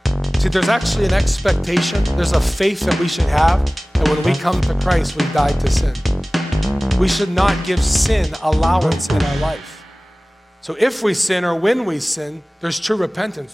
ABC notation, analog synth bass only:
X:1
M:4/4
L:1/16
Q:"Swing 16ths" 1/4=105
K:Emix
V:1 name="Analog synth bass" clef=bass
F,,,2 F,,, z2 A,,, E,,,3 F,,, F,,, z2 G,,, C,, ^B,,, | B,,, z2 D,, z2 C,,4 z C,, z C, z =G,,, | F,,,2 F,,, z2 A,,, E,,,3 F,,, F,,, z2 G,,, C,, ^B,,, | B,,, z2 D,, z2 C,,4 z C,, E,, E, z =G,, |
F,,,2 z12 z2 |]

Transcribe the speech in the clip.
See, there's actually an expectation, there's a faith that we should have that when we come to Christ, we've died to sin we should not give sin allowance in our life. So if we sin or when we sin, there's true repentance.